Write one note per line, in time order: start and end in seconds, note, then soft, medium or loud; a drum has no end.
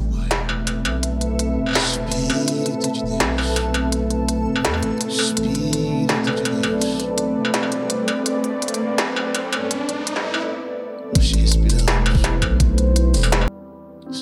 0.00 0.14 A1 loud
0.00 11.11 A3 medium
0.00 11.11 C4 medium
0.00 10.43 A4 medium
0.00 11.11 B4 medium
0.00 5.33 E5 medium
0.13 0.87 E1 medium
0.31 snare loud
0.31 closed hi-hat medium
0.49 struck metal medium
0.67 closed hi-hat medium
0.67 struck metal soft
0.85 1.59 B1 medium
0.85 closed hi-hat soft
0.85 struck metal medium
1.03 closed hi-hat medium
1.21 closed hi-hat soft
1.39 closed hi-hat medium
1.57 2.29 E1 medium
1.66 struck metal soft
1.69 struck metal soft
1.71 struck metal soft
1.73 snare loud
1.73 closed hi-hat medium
1.73 struck metal soft
1.78 struck metal soft
1.80 struck metal soft
1.82 struck metal soft
1.84 struck metal soft
1.93 closed hi-hat soft
2.12 closed hi-hat medium
2.30 closed hi-hat soft
2.30 struck metal medium
2.48 closed hi-hat medium
2.66 closed hi-hat soft
2.84 closed hi-hat medium
3.02 3.22 E1 medium
3.20 4.48 B1 loud
3.20 snare loud
3.20 closed hi-hat medium
3.38 struck metal medium
3.56 closed hi-hat medium
3.56 struck metal soft
3.74 closed hi-hat soft
3.74 struck metal medium
3.92 closed hi-hat medium
4.10 closed hi-hat soft
4.28 closed hi-hat medium
4.46 4.66 E1 medium
4.56 struck metal medium
4.65 4.81 E2 medium
4.65 snare loud
4.65 closed hi-hat medium
4.74 struck metal soft
4.83 4.91 A1 medium
4.83 closed hi-hat soft
5.01 closed hi-hat medium
5.19 closed hi-hat soft
5.19 struck metal medium
5.37 5.93 A1 medium
5.37 11.11 D5 medium
5.37 closed hi-hat medium
5.37 riser medium
5.55 closed hi-hat soft
5.73 closed hi-hat medium
5.91 6.65 E1 medium
6.09 snare loud
6.09 closed hi-hat medium
6.27 struck metal medium
6.45 closed hi-hat medium
6.45 struck metal medium
6.63 7.37 B1 medium
6.63 closed hi-hat soft
6.63 struck metal medium
6.82 closed hi-hat medium
7.00 closed hi-hat soft
7.18 closed hi-hat medium
7.36 8.07 E1 medium
7.45 struck metal medium
7.54 snare loud
7.54 closed hi-hat medium
7.63 struck metal medium
7.72 closed hi-hat soft
7.90 closed hi-hat medium
8.08 closed hi-hat soft
8.08 struck metal medium
8.26 closed hi-hat medium
8.44 closed hi-hat soft
8.62 closed hi-hat medium
8.68 closed hi-hat soft
8.74 closed hi-hat soft
8.80 9.00 E1 medium
8.98 10.26 B1 loud
8.98 snare loud
8.98 closed hi-hat medium
9.16 struck metal medium
9.35 closed hi-hat medium
9.35 struck metal medium
9.53 closed hi-hat soft
9.53 struck metal medium
9.71 closed hi-hat medium
9.89 closed hi-hat soft
10.07 closed hi-hat medium
10.16 snare soft
10.25 10.43 E1 medium
10.34 struck metal medium
11.15 11.71 A1 loud
11.15 13.48 A3 medium
11.15 13.48 E4 medium
11.15 13.48 B4 medium
11.15 13.48 C5 medium
11.15 kick loud
11.15 closed hi-hat medium
11.33 closed hi-hat soft
11.52 closed hi-hat medium
11.70 12.43 E1 medium
11.70 closed hi-hat soft
11.70 shaker medium
11.79 shaker medium
11.88 snare loud
11.88 closed hi-hat medium
12.06 closed hi-hat soft
12.06 struck metal medium
12.15 kick loud
12.24 snare medium
12.24 closed hi-hat medium
12.24 struck metal medium
12.42 13.16 B1 medium
12.42 kick medium
12.42 closed hi-hat soft
12.42 struck metal medium
12.60 kick loud
12.60 closed hi-hat medium
12.78 closed hi-hat soft
12.96 closed hi-hat medium
13.14 13.48 E1 medium
13.14 closed hi-hat soft
13.14 shaker medium
13.16 shaker medium
13.19 shaker soft
13.21 struck metal medium
13.21 shaker soft
13.23 shaker medium
13.25 shaker soft
13.28 shaker soft
13.30 snare loud
13.30 closed hi-hat medium
13.30 shaker soft
13.41 struck metal medium